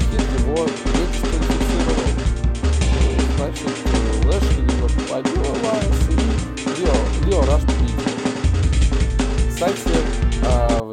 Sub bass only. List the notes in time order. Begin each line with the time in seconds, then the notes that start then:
0.10 G1
0.38 F1
0.85 F1
1.32 G1
1.61 G1
1.88 F1
2.25 D1
2.63 D2
2.81 C2
3.10 C2
3.38 A#1
3.86 A#1
4.32 C2
4.61 C2
4.88 A#1
5.82 C2
6.11 C2
6.38 A#1
6.85 A#1
7.32 C2
7.60 C2
7.88 A#1
8.44 F2
8.63 D#2
8.73 C2
8.81 G1
9.11 G1
9.38 F1
9.86 F1
10.32 G1
10.61 G1